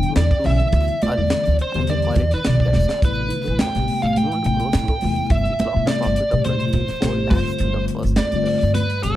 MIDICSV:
0, 0, Header, 1, 6, 480
1, 0, Start_track
1, 0, Tempo, 572519
1, 611, Time_signature, 4, 2, 24, 8
1, 7673, End_track
2, 0, Start_track
2, 0, Title_t, "Lead electric guitar"
2, 0, Program_c, 0, 29
2, 0, Note_on_c, 0, 79, 90
2, 102, Note_off_c, 0, 79, 0
2, 140, Note_on_c, 0, 74, 92
2, 359, Note_off_c, 0, 74, 0
2, 385, Note_on_c, 0, 76, 93
2, 859, Note_off_c, 0, 76, 0
2, 863, Note_on_c, 0, 74, 91
2, 1305, Note_off_c, 0, 74, 0
2, 1357, Note_on_c, 0, 72, 82
2, 1591, Note_on_c, 0, 74, 81
2, 1592, Note_off_c, 0, 72, 0
2, 1960, Note_on_c, 0, 71, 72
2, 1961, Note_off_c, 0, 74, 0
2, 2065, Note_off_c, 0, 71, 0
2, 2071, Note_on_c, 0, 74, 83
2, 2509, Note_off_c, 0, 74, 0
2, 2556, Note_on_c, 0, 71, 84
2, 3027, Note_on_c, 0, 79, 97
2, 3039, Note_off_c, 0, 71, 0
2, 3372, Note_on_c, 0, 77, 82
2, 3399, Note_off_c, 0, 79, 0
2, 3492, Note_off_c, 0, 77, 0
2, 3500, Note_on_c, 0, 79, 93
2, 3720, Note_off_c, 0, 79, 0
2, 3741, Note_on_c, 0, 79, 86
2, 4454, Note_on_c, 0, 76, 94
2, 4479, Note_off_c, 0, 79, 0
2, 4928, Note_off_c, 0, 76, 0
2, 4931, Note_on_c, 0, 74, 82
2, 5378, Note_off_c, 0, 74, 0
2, 5408, Note_on_c, 0, 72, 83
2, 6115, Note_off_c, 0, 72, 0
2, 6125, Note_on_c, 0, 72, 68
2, 6575, Note_off_c, 0, 72, 0
2, 6849, Note_on_c, 0, 74, 108
2, 7297, Note_off_c, 0, 74, 0
2, 7331, Note_on_c, 0, 71, 88
2, 7571, Note_off_c, 0, 71, 0
2, 7575, Note_on_c, 0, 69, 82
2, 7673, Note_off_c, 0, 69, 0
2, 7673, End_track
3, 0, Start_track
3, 0, Title_t, "Tine electric piano"
3, 0, Program_c, 1, 4
3, 0, Note_on_c, 1, 50, 70
3, 0, Note_on_c, 1, 52, 69
3, 0, Note_on_c, 1, 55, 66
3, 0, Note_on_c, 1, 59, 62
3, 0, Note_on_c, 1, 62, 84
3, 230, Note_off_c, 1, 50, 0
3, 231, Note_off_c, 1, 52, 0
3, 234, Note_off_c, 1, 55, 0
3, 238, Note_off_c, 1, 59, 0
3, 239, Note_off_c, 1, 62, 0
3, 368, Note_on_c, 1, 50, 76
3, 369, Note_on_c, 1, 52, 75
3, 374, Note_on_c, 1, 55, 72
3, 382, Note_on_c, 1, 64, 85
3, 383, Note_on_c, 1, 59, 71
3, 794, Note_off_c, 1, 50, 0
3, 794, Note_off_c, 1, 52, 0
3, 797, Note_off_c, 1, 55, 0
3, 801, Note_off_c, 1, 64, 0
3, 802, Note_off_c, 1, 59, 0
3, 979, Note_on_c, 1, 50, 77
3, 981, Note_on_c, 1, 52, 67
3, 987, Note_on_c, 1, 55, 72
3, 991, Note_on_c, 1, 59, 66
3, 995, Note_on_c, 1, 64, 88
3, 1309, Note_off_c, 1, 50, 0
3, 1310, Note_off_c, 1, 52, 0
3, 1313, Note_off_c, 1, 55, 0
3, 1315, Note_off_c, 1, 59, 0
3, 1317, Note_off_c, 1, 64, 0
3, 1459, Note_on_c, 1, 50, 66
3, 1460, Note_on_c, 1, 52, 62
3, 1466, Note_on_c, 1, 55, 64
3, 1467, Note_on_c, 1, 59, 61
3, 1467, Note_on_c, 1, 67, 77
3, 1876, Note_off_c, 1, 50, 0
3, 1876, Note_off_c, 1, 52, 0
3, 1880, Note_off_c, 1, 55, 0
3, 1880, Note_off_c, 1, 59, 0
3, 1880, Note_off_c, 1, 67, 0
3, 2058, Note_on_c, 1, 50, 67
3, 2058, Note_on_c, 1, 52, 65
3, 2060, Note_on_c, 1, 55, 65
3, 2064, Note_on_c, 1, 59, 59
3, 2069, Note_on_c, 1, 64, 82
3, 2398, Note_off_c, 1, 50, 0
3, 2398, Note_off_c, 1, 52, 0
3, 2399, Note_off_c, 1, 55, 0
3, 2401, Note_off_c, 1, 59, 0
3, 2404, Note_off_c, 1, 64, 0
3, 2536, Note_on_c, 1, 48, 70
3, 2543, Note_on_c, 1, 55, 57
3, 2546, Note_on_c, 1, 57, 65
3, 2550, Note_on_c, 1, 59, 62
3, 2554, Note_on_c, 1, 64, 73
3, 2959, Note_off_c, 1, 48, 0
3, 2962, Note_off_c, 1, 55, 0
3, 2963, Note_off_c, 1, 57, 0
3, 2966, Note_off_c, 1, 59, 0
3, 2967, Note_off_c, 1, 64, 0
3, 3142, Note_on_c, 1, 48, 65
3, 3144, Note_on_c, 1, 55, 57
3, 3148, Note_on_c, 1, 57, 57
3, 3151, Note_on_c, 1, 59, 63
3, 3158, Note_on_c, 1, 67, 72
3, 3557, Note_off_c, 1, 48, 0
3, 3558, Note_off_c, 1, 55, 0
3, 3560, Note_off_c, 1, 57, 0
3, 3562, Note_off_c, 1, 59, 0
3, 3565, Note_off_c, 1, 67, 0
3, 3733, Note_on_c, 1, 48, 71
3, 3739, Note_on_c, 1, 55, 67
3, 3743, Note_on_c, 1, 57, 70
3, 3747, Note_on_c, 1, 59, 67
3, 3751, Note_on_c, 1, 64, 78
3, 4075, Note_off_c, 1, 48, 0
3, 4078, Note_off_c, 1, 55, 0
3, 4080, Note_off_c, 1, 57, 0
3, 4082, Note_off_c, 1, 59, 0
3, 4085, Note_off_c, 1, 64, 0
3, 4215, Note_on_c, 1, 48, 82
3, 4221, Note_on_c, 1, 55, 73
3, 4225, Note_on_c, 1, 57, 72
3, 4225, Note_on_c, 1, 59, 77
3, 4235, Note_on_c, 1, 64, 85
3, 4638, Note_off_c, 1, 48, 0
3, 4641, Note_off_c, 1, 55, 0
3, 4643, Note_off_c, 1, 57, 0
3, 4643, Note_off_c, 1, 59, 0
3, 4648, Note_off_c, 1, 64, 0
3, 4813, Note_on_c, 1, 48, 79
3, 4815, Note_on_c, 1, 55, 81
3, 4819, Note_on_c, 1, 57, 74
3, 4824, Note_on_c, 1, 59, 76
3, 4825, Note_on_c, 1, 64, 81
3, 5146, Note_off_c, 1, 48, 0
3, 5147, Note_off_c, 1, 55, 0
3, 5149, Note_off_c, 1, 57, 0
3, 5151, Note_off_c, 1, 59, 0
3, 5152, Note_off_c, 1, 64, 0
3, 5296, Note_on_c, 1, 48, 69
3, 5300, Note_on_c, 1, 55, 64
3, 5308, Note_on_c, 1, 47, 61
3, 5310, Note_on_c, 1, 57, 66
3, 5313, Note_on_c, 1, 67, 79
3, 5714, Note_off_c, 1, 48, 0
3, 5716, Note_off_c, 1, 55, 0
3, 5720, Note_off_c, 1, 47, 0
3, 5721, Note_off_c, 1, 57, 0
3, 5723, Note_off_c, 1, 67, 0
3, 5889, Note_on_c, 1, 48, 69
3, 5893, Note_on_c, 1, 57, 67
3, 5894, Note_on_c, 1, 55, 66
3, 5897, Note_on_c, 1, 59, 65
3, 5907, Note_on_c, 1, 67, 72
3, 6114, Note_off_c, 1, 55, 0
3, 6118, Note_off_c, 1, 57, 0
3, 6119, Note_on_c, 1, 50, 79
3, 6124, Note_on_c, 1, 55, 73
3, 6128, Note_on_c, 1, 57, 68
3, 6131, Note_off_c, 1, 48, 0
3, 6135, Note_off_c, 1, 59, 0
3, 6135, Note_on_c, 1, 60, 70
3, 6138, Note_on_c, 1, 65, 87
3, 6140, Note_off_c, 1, 67, 0
3, 6801, Note_off_c, 1, 50, 0
3, 6804, Note_off_c, 1, 55, 0
3, 6806, Note_off_c, 1, 57, 0
3, 6809, Note_off_c, 1, 60, 0
3, 6810, Note_off_c, 1, 65, 0
3, 6989, Note_on_c, 1, 50, 69
3, 6992, Note_on_c, 1, 57, 71
3, 6993, Note_on_c, 1, 55, 67
3, 6999, Note_on_c, 1, 60, 61
3, 7005, Note_on_c, 1, 65, 79
3, 7401, Note_off_c, 1, 50, 0
3, 7402, Note_off_c, 1, 55, 0
3, 7402, Note_off_c, 1, 57, 0
3, 7406, Note_off_c, 1, 60, 0
3, 7409, Note_off_c, 1, 65, 0
3, 7574, Note_on_c, 1, 50, 66
3, 7581, Note_on_c, 1, 55, 67
3, 7584, Note_on_c, 1, 57, 67
3, 7586, Note_on_c, 1, 60, 73
3, 7596, Note_on_c, 1, 67, 78
3, 7673, Note_off_c, 1, 50, 0
3, 7673, Note_off_c, 1, 55, 0
3, 7673, Note_off_c, 1, 57, 0
3, 7673, Note_off_c, 1, 60, 0
3, 7673, Note_off_c, 1, 67, 0
3, 7673, End_track
4, 0, Start_track
4, 0, Title_t, "Upright bass"
4, 0, Program_c, 2, 32
4, 136, Note_on_c, 2, 40, 88
4, 255, Note_off_c, 2, 40, 0
4, 387, Note_on_c, 2, 35, 91
4, 501, Note_off_c, 2, 35, 0
4, 611, Note_on_c, 2, 38, 108
4, 732, Note_off_c, 2, 38, 0
4, 989, Note_on_c, 2, 40, 85
4, 1090, Note_off_c, 2, 40, 0
4, 1235, Note_on_c, 2, 38, 81
4, 1334, Note_off_c, 2, 38, 0
4, 1470, Note_on_c, 2, 40, 74
4, 1798, Note_off_c, 2, 40, 0
4, 1815, Note_on_c, 2, 40, 87
4, 1935, Note_off_c, 2, 40, 0
4, 2065, Note_on_c, 2, 35, 91
4, 2286, Note_off_c, 2, 35, 0
4, 2308, Note_on_c, 2, 28, 89
4, 2422, Note_off_c, 2, 28, 0
4, 2534, Note_on_c, 2, 33, 82
4, 2760, Note_off_c, 2, 33, 0
4, 2913, Note_on_c, 2, 33, 85
4, 3013, Note_off_c, 2, 33, 0
4, 3151, Note_on_c, 2, 33, 76
4, 3252, Note_off_c, 2, 33, 0
4, 3383, Note_on_c, 2, 45, 76
4, 3715, Note_off_c, 2, 45, 0
4, 3734, Note_on_c, 2, 33, 80
4, 3855, Note_off_c, 2, 33, 0
4, 3980, Note_on_c, 2, 45, 90
4, 4090, Note_off_c, 2, 45, 0
4, 4224, Note_on_c, 2, 40, 98
4, 4340, Note_off_c, 2, 40, 0
4, 4449, Note_on_c, 2, 31, 96
4, 4572, Note_off_c, 2, 31, 0
4, 4831, Note_on_c, 2, 45, 85
4, 4932, Note_off_c, 2, 45, 0
4, 5074, Note_on_c, 2, 31, 82
4, 5173, Note_off_c, 2, 31, 0
4, 5306, Note_on_c, 2, 45, 77
4, 5636, Note_off_c, 2, 45, 0
4, 5651, Note_on_c, 2, 45, 90
4, 5773, Note_off_c, 2, 45, 0
4, 5894, Note_on_c, 2, 33, 89
4, 6120, Note_off_c, 2, 33, 0
4, 6128, Note_on_c, 2, 31, 104
4, 6251, Note_off_c, 2, 31, 0
4, 6374, Note_on_c, 2, 31, 93
4, 6600, Note_off_c, 2, 31, 0
4, 6743, Note_on_c, 2, 31, 83
4, 6848, Note_off_c, 2, 31, 0
4, 6983, Note_on_c, 2, 31, 74
4, 7088, Note_off_c, 2, 31, 0
4, 7234, Note_on_c, 2, 43, 78
4, 7560, Note_off_c, 2, 43, 0
4, 7583, Note_on_c, 2, 31, 86
4, 7673, Note_off_c, 2, 31, 0
4, 7673, End_track
5, 0, Start_track
5, 0, Title_t, "Muted upright bass strokes"
5, 264, Note_on_c, 9, 29, 37
5, 348, Note_off_c, 9, 29, 0
5, 872, Note_on_c, 9, 29, 33
5, 955, Note_off_c, 9, 29, 0
5, 1347, Note_on_c, 9, 29, 38
5, 1431, Note_off_c, 9, 29, 0
5, 1958, Note_on_c, 9, 29, 36
5, 2042, Note_off_c, 9, 29, 0
5, 2437, Note_on_c, 9, 29, 37
5, 2521, Note_off_c, 9, 29, 0
5, 4095, Note_on_c, 9, 29, 37
5, 4179, Note_off_c, 9, 29, 0
5, 4707, Note_on_c, 9, 29, 38
5, 4791, Note_off_c, 9, 29, 0
5, 5185, Note_on_c, 9, 29, 41
5, 5269, Note_off_c, 9, 29, 0
5, 5790, Note_on_c, 9, 29, 40
5, 5874, Note_off_c, 9, 29, 0
5, 6271, Note_on_c, 9, 29, 42
5, 6355, Note_off_c, 9, 29, 0
5, 7673, End_track
6, 0, Start_track
6, 0, Title_t, "Drums"
6, 24, Note_on_c, 9, 42, 41
6, 107, Note_off_c, 9, 42, 0
6, 131, Note_on_c, 9, 42, 78
6, 133, Note_on_c, 9, 38, 105
6, 215, Note_off_c, 9, 42, 0
6, 217, Note_off_c, 9, 38, 0
6, 259, Note_on_c, 9, 36, 81
6, 261, Note_on_c, 9, 42, 35
6, 343, Note_off_c, 9, 36, 0
6, 344, Note_off_c, 9, 42, 0
6, 369, Note_on_c, 9, 46, 77
6, 371, Note_on_c, 9, 38, 31
6, 453, Note_off_c, 9, 46, 0
6, 455, Note_off_c, 9, 38, 0
6, 499, Note_on_c, 9, 42, 33
6, 583, Note_off_c, 9, 42, 0
6, 607, Note_on_c, 9, 42, 78
6, 610, Note_on_c, 9, 36, 96
6, 615, Note_on_c, 9, 62, 27
6, 691, Note_off_c, 9, 42, 0
6, 694, Note_off_c, 9, 36, 0
6, 699, Note_off_c, 9, 62, 0
6, 737, Note_on_c, 9, 42, 37
6, 820, Note_off_c, 9, 42, 0
6, 852, Note_on_c, 9, 42, 60
6, 861, Note_on_c, 9, 62, 29
6, 861, Note_on_c, 9, 63, 94
6, 935, Note_off_c, 9, 42, 0
6, 945, Note_off_c, 9, 62, 0
6, 945, Note_off_c, 9, 63, 0
6, 1091, Note_on_c, 9, 42, 75
6, 1092, Note_on_c, 9, 38, 110
6, 1175, Note_off_c, 9, 42, 0
6, 1176, Note_off_c, 9, 38, 0
6, 1220, Note_on_c, 9, 42, 35
6, 1304, Note_off_c, 9, 42, 0
6, 1332, Note_on_c, 9, 42, 55
6, 1340, Note_on_c, 9, 62, 28
6, 1416, Note_off_c, 9, 42, 0
6, 1424, Note_off_c, 9, 62, 0
6, 1460, Note_on_c, 9, 42, 35
6, 1544, Note_off_c, 9, 42, 0
6, 1570, Note_on_c, 9, 42, 72
6, 1587, Note_on_c, 9, 62, 27
6, 1587, Note_on_c, 9, 64, 68
6, 1653, Note_off_c, 9, 42, 0
6, 1670, Note_off_c, 9, 62, 0
6, 1670, Note_off_c, 9, 64, 0
6, 1696, Note_on_c, 9, 42, 36
6, 1780, Note_off_c, 9, 42, 0
6, 1807, Note_on_c, 9, 42, 67
6, 1812, Note_on_c, 9, 36, 84
6, 1815, Note_on_c, 9, 64, 72
6, 1891, Note_off_c, 9, 42, 0
6, 1896, Note_off_c, 9, 36, 0
6, 1899, Note_off_c, 9, 64, 0
6, 1938, Note_on_c, 9, 42, 41
6, 1939, Note_on_c, 9, 38, 32
6, 2022, Note_off_c, 9, 42, 0
6, 2023, Note_off_c, 9, 38, 0
6, 2049, Note_on_c, 9, 42, 82
6, 2051, Note_on_c, 9, 38, 105
6, 2060, Note_on_c, 9, 63, 63
6, 2133, Note_off_c, 9, 42, 0
6, 2135, Note_off_c, 9, 38, 0
6, 2144, Note_off_c, 9, 63, 0
6, 2180, Note_on_c, 9, 36, 76
6, 2264, Note_off_c, 9, 36, 0
6, 2290, Note_on_c, 9, 38, 54
6, 2296, Note_on_c, 9, 63, 60
6, 2374, Note_off_c, 9, 38, 0
6, 2380, Note_off_c, 9, 63, 0
6, 2423, Note_on_c, 9, 38, 76
6, 2507, Note_off_c, 9, 38, 0
6, 2533, Note_on_c, 9, 62, 28
6, 2535, Note_on_c, 9, 36, 101
6, 2538, Note_on_c, 9, 42, 82
6, 2617, Note_off_c, 9, 62, 0
6, 2619, Note_off_c, 9, 36, 0
6, 2622, Note_off_c, 9, 42, 0
6, 2769, Note_on_c, 9, 42, 69
6, 2779, Note_on_c, 9, 62, 26
6, 2853, Note_off_c, 9, 42, 0
6, 2862, Note_off_c, 9, 62, 0
6, 2897, Note_on_c, 9, 42, 38
6, 2981, Note_off_c, 9, 42, 0
6, 3008, Note_on_c, 9, 63, 97
6, 3009, Note_on_c, 9, 42, 79
6, 3010, Note_on_c, 9, 38, 102
6, 3092, Note_off_c, 9, 63, 0
6, 3093, Note_off_c, 9, 42, 0
6, 3094, Note_off_c, 9, 38, 0
6, 3142, Note_on_c, 9, 42, 39
6, 3144, Note_on_c, 9, 38, 33
6, 3226, Note_off_c, 9, 42, 0
6, 3228, Note_off_c, 9, 38, 0
6, 3251, Note_on_c, 9, 46, 68
6, 3255, Note_on_c, 9, 62, 30
6, 3335, Note_off_c, 9, 46, 0
6, 3339, Note_off_c, 9, 62, 0
6, 3380, Note_on_c, 9, 42, 36
6, 3463, Note_off_c, 9, 42, 0
6, 3490, Note_on_c, 9, 42, 77
6, 3494, Note_on_c, 9, 62, 32
6, 3494, Note_on_c, 9, 63, 72
6, 3574, Note_off_c, 9, 42, 0
6, 3578, Note_off_c, 9, 62, 0
6, 3578, Note_off_c, 9, 63, 0
6, 3619, Note_on_c, 9, 42, 37
6, 3703, Note_off_c, 9, 42, 0
6, 3725, Note_on_c, 9, 42, 64
6, 3809, Note_off_c, 9, 42, 0
6, 3854, Note_on_c, 9, 42, 39
6, 3938, Note_off_c, 9, 42, 0
6, 3966, Note_on_c, 9, 42, 71
6, 3968, Note_on_c, 9, 38, 105
6, 4050, Note_off_c, 9, 42, 0
6, 4052, Note_off_c, 9, 38, 0
6, 4087, Note_on_c, 9, 42, 38
6, 4094, Note_on_c, 9, 36, 73
6, 4171, Note_off_c, 9, 42, 0
6, 4177, Note_off_c, 9, 36, 0
6, 4199, Note_on_c, 9, 46, 69
6, 4211, Note_on_c, 9, 63, 74
6, 4283, Note_off_c, 9, 46, 0
6, 4294, Note_off_c, 9, 63, 0
6, 4329, Note_on_c, 9, 42, 34
6, 4413, Note_off_c, 9, 42, 0
6, 4443, Note_on_c, 9, 42, 76
6, 4446, Note_on_c, 9, 36, 99
6, 4452, Note_on_c, 9, 62, 34
6, 4527, Note_off_c, 9, 42, 0
6, 4530, Note_off_c, 9, 36, 0
6, 4535, Note_off_c, 9, 62, 0
6, 4573, Note_on_c, 9, 42, 38
6, 4657, Note_off_c, 9, 42, 0
6, 4687, Note_on_c, 9, 42, 55
6, 4693, Note_on_c, 9, 62, 33
6, 4693, Note_on_c, 9, 63, 107
6, 4771, Note_off_c, 9, 42, 0
6, 4777, Note_off_c, 9, 62, 0
6, 4777, Note_off_c, 9, 63, 0
6, 4923, Note_on_c, 9, 42, 73
6, 4924, Note_on_c, 9, 38, 108
6, 5007, Note_off_c, 9, 42, 0
6, 5008, Note_off_c, 9, 38, 0
6, 5053, Note_on_c, 9, 42, 39
6, 5054, Note_on_c, 9, 38, 31
6, 5136, Note_off_c, 9, 42, 0
6, 5138, Note_off_c, 9, 38, 0
6, 5165, Note_on_c, 9, 42, 58
6, 5175, Note_on_c, 9, 62, 33
6, 5249, Note_off_c, 9, 42, 0
6, 5258, Note_off_c, 9, 62, 0
6, 5292, Note_on_c, 9, 42, 37
6, 5376, Note_off_c, 9, 42, 0
6, 5403, Note_on_c, 9, 42, 78
6, 5415, Note_on_c, 9, 62, 31
6, 5415, Note_on_c, 9, 64, 68
6, 5487, Note_off_c, 9, 42, 0
6, 5499, Note_off_c, 9, 62, 0
6, 5499, Note_off_c, 9, 64, 0
6, 5533, Note_on_c, 9, 42, 36
6, 5617, Note_off_c, 9, 42, 0
6, 5640, Note_on_c, 9, 42, 64
6, 5647, Note_on_c, 9, 36, 80
6, 5648, Note_on_c, 9, 64, 79
6, 5724, Note_off_c, 9, 42, 0
6, 5731, Note_off_c, 9, 36, 0
6, 5732, Note_off_c, 9, 64, 0
6, 5771, Note_on_c, 9, 42, 40
6, 5773, Note_on_c, 9, 38, 36
6, 5855, Note_off_c, 9, 42, 0
6, 5857, Note_off_c, 9, 38, 0
6, 5884, Note_on_c, 9, 42, 77
6, 5886, Note_on_c, 9, 38, 93
6, 5888, Note_on_c, 9, 63, 66
6, 5968, Note_off_c, 9, 42, 0
6, 5970, Note_off_c, 9, 38, 0
6, 5972, Note_off_c, 9, 63, 0
6, 6124, Note_on_c, 9, 46, 72
6, 6125, Note_on_c, 9, 63, 69
6, 6129, Note_on_c, 9, 36, 90
6, 6208, Note_off_c, 9, 46, 0
6, 6209, Note_off_c, 9, 63, 0
6, 6213, Note_off_c, 9, 36, 0
6, 6252, Note_on_c, 9, 42, 38
6, 6336, Note_off_c, 9, 42, 0
6, 6360, Note_on_c, 9, 42, 84
6, 6373, Note_on_c, 9, 62, 28
6, 6444, Note_off_c, 9, 42, 0
6, 6457, Note_off_c, 9, 62, 0
6, 6606, Note_on_c, 9, 42, 68
6, 6614, Note_on_c, 9, 62, 31
6, 6690, Note_off_c, 9, 42, 0
6, 6698, Note_off_c, 9, 62, 0
6, 6731, Note_on_c, 9, 42, 41
6, 6815, Note_off_c, 9, 42, 0
6, 6842, Note_on_c, 9, 42, 84
6, 6843, Note_on_c, 9, 38, 100
6, 6849, Note_on_c, 9, 63, 94
6, 6925, Note_off_c, 9, 42, 0
6, 6927, Note_off_c, 9, 38, 0
6, 6933, Note_off_c, 9, 63, 0
6, 6974, Note_on_c, 9, 42, 40
6, 7058, Note_off_c, 9, 42, 0
6, 7090, Note_on_c, 9, 46, 74
6, 7094, Note_on_c, 9, 62, 29
6, 7174, Note_off_c, 9, 46, 0
6, 7178, Note_off_c, 9, 62, 0
6, 7221, Note_on_c, 9, 42, 40
6, 7305, Note_off_c, 9, 42, 0
6, 7332, Note_on_c, 9, 42, 85
6, 7334, Note_on_c, 9, 62, 28
6, 7334, Note_on_c, 9, 63, 77
6, 7416, Note_off_c, 9, 42, 0
6, 7418, Note_off_c, 9, 62, 0
6, 7418, Note_off_c, 9, 63, 0
6, 7459, Note_on_c, 9, 42, 38
6, 7543, Note_off_c, 9, 42, 0
6, 7572, Note_on_c, 9, 42, 70
6, 7656, Note_off_c, 9, 42, 0
6, 7673, End_track
0, 0, End_of_file